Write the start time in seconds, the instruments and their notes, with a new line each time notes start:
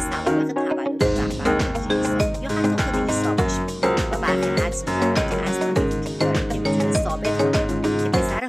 Already playing: grand piano D#2, marimba C#5
0.12 open hi-hat, shaker
0.26 grand piano D#3, synth pluck C#4 D#4 F#4 A#4, clean electric guitar F4, closed hi-hat, shaker
0.41 muted clean electric guitar stroke
0.56 synth pluck C#4 D#4 F#4 C#5
0.71 clean electric guitar D#4
0.86 clean electric guitar C#4
1.00 grand piano G#2, analog synth pad C3 G#3 D#4, synth pluck G#3 C4 D#4 G#4 C5, clean electric guitar G#3, marimba C5, kick, crash, impact, shaker
1.16 closed hi-hat, shaker
1.30 muted clean electric guitar stroke, open hi-hat, shaker
1.45 grand piano D#2, synth pluck G#3 C4 D#4 G#4 D#5, clean electric guitar C4, marimba A#4, closed hi-hat, shaker
1.59 kick, snare, clap, shaker
1.75 clean electric guitar A#3, closed hi-hat, shaker
1.90 synth pluck G#3 C4 D#4 G#4 C5, marimba G#4, muted clean electric guitar stroke, open hi-hat, shaker
2.05 clean electric guitar C4, closed hi-hat, shaker
2.19 clean electric guitar G#3, marimba D#5, kick, shaker
2.34 muted clean electric guitar stroke, closed hi-hat, shaker
2.49 grand piano G#2, open hi-hat, shaker
2.64 synth pluck G#3 C4 D#4 G#4 C5, clean electric guitar C4, closed hi-hat, shaker
2.78 grand piano D#2, kick, snare, clap, shaker
2.94 synth pluck G#3 C4 D#4 G#4 C5, closed hi-hat, shaker
3.09 grand piano G#2, clean electric guitar D#4, open hi-hat, shaker
3.24 closed hi-hat, shaker
3.38 grand piano F#2, analog synth pad C#3 A#3 F#4, synth pluck F#3 A#3 C#4 F#4 A#4, clean electric guitar F#4, marimba A#4, kick, shaker
3.53 closed hi-hat, shaker
3.68 muted clean electric guitar stroke, open hi-hat, shaker
3.83 grand piano C#2, synth pluck F#3 A#3 C#4 F#4 A#4, clean electric guitar C#4, marimba C5, closed hi-hat, shaker
3.97 kick, snare, clap, shaker
4.13 clean electric guitar A#3, closed hi-hat, shaker
4.27 synth pluck F#3 A#3 C#4 F#4 A#4, marimba C#5, muted clean electric guitar stroke, open hi-hat, shaker
4.42 clean electric guitar C#4, closed hi-hat, shaker
4.57 clean electric guitar G#3, marimba C5, kick, shaker
4.72 muted clean electric guitar stroke, closed hi-hat, shaker
4.87 grand piano F#2, open hi-hat, shaker
5.02 synth pluck F#3 A#3 C#4 F#4 A#4, clean electric guitar A#3, marimba C#5, closed hi-hat, shaker
5.16 grand piano C#2, marimba D#5, kick, snare, clap, shaker
5.31 synth pluck F#3 A#3 C#4 F#4 A#4, clean electric guitar C#4, closed hi-hat, shaker
5.46 grand piano F#3, muted clean electric guitar stroke, open hi-hat, shaker
5.61 clean electric guitar D#4, closed hi-hat, shaker
5.76 grand piano G#2, synth pluck D#3 G#3 C#4 D#4 G#4, analog synth pad G#3 D#4, clean electric guitar C#4, marimba A#4, kick, shaker
5.91 closed hi-hat, shaker
6.06 muted clean electric guitar stroke, open hi-hat, shaker
6.20 grand piano G#2, synth pluck D#3 G#3 C#4 D#4 F4, clean electric guitar D#4, marimba C5, closed hi-hat, shaker
6.35 kick, snare, clap, shaker
6.50 clean electric guitar A#3, closed hi-hat, shaker
6.65 synth pluck D#3 G#3 C#4 D#4 G#4, marimba C#5, muted clean electric guitar stroke, open hi-hat, shaker
6.80 clean electric guitar C#4, closed hi-hat, shaker
6.95 clean electric guitar G#3, marimba D#5, kick, shaker
7.09 muted clean electric guitar stroke, closed hi-hat, shaker
7.25 grand piano G#2, marimba D#5, open hi-hat, shaker
7.39 synth pluck D#3 G#3 C#4 D#4 G#4, clean electric guitar C#4, marimba C#5, closed hi-hat, shaker
7.53 grand piano G#2, marimba D#5, kick, snare, clap, shaker
7.69 synth pluck D#3 G#3 C#4 D#4 F4, closed hi-hat, shaker
7.84 grand piano G#2, clean electric guitar D#4, open hi-hat, shaker
7.99 closed hi-hat, shaker
8.13 grand piano F#2, synth pluck F#3 A#3 C#4 F#4 A#4, analog synth pad A#3 F#4, clean electric guitar F#4, marimba C5, kick, shaker
8.29 closed hi-hat, shaker